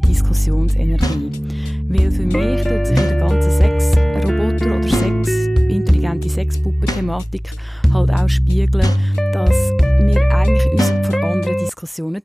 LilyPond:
<<
  \new Staff \with { instrumentName = "Electric slide guitar" } { \time 12/8 \key d \dorian \tempo 4. = 61 g''4. r2 <f' d''>8 <f' d''>8 <f' d''>8 <d' bes'>8 <d' bes'>8 | <d' bes'>8 <a f'>8 <a f'>8 <a f'>8 fis'2. r4 | r2 d''8 c''8 d''8 d''8 c''8 d''8 d''8 c''8 | }
  \new Staff \with { instrumentName = "Upright bass" } { \clef bass \time 12/8 \key d \dorian g,,4. d,4. g,,4. d,4. | d,4. a,,4. d,4. a,,4. | c,4. g,4. c,4. g,4. | }
  \new DrumStaff \with { instrumentName = "Drums" } \drummode { \time 12/8 <hh bd>8 hh8 hh8 <hh sn>8 hh8 hh8 <hh bd>8 hh8 hh8 <hh sn>8 hh8 <hh bd>8 | <hh bd>8 hh8 hh8 <hh sn>8 hh8 <hh bd>8 <hh bd>8 hh8 hh8 <hh sn>8 hh8 hh8 | <hh bd>8 hh8 hh8 <hh sn>8 hh8 <hh bd>8 <hh bd>8 hh8 hh8 <hh sn>8 hh8 hh8 | }
>>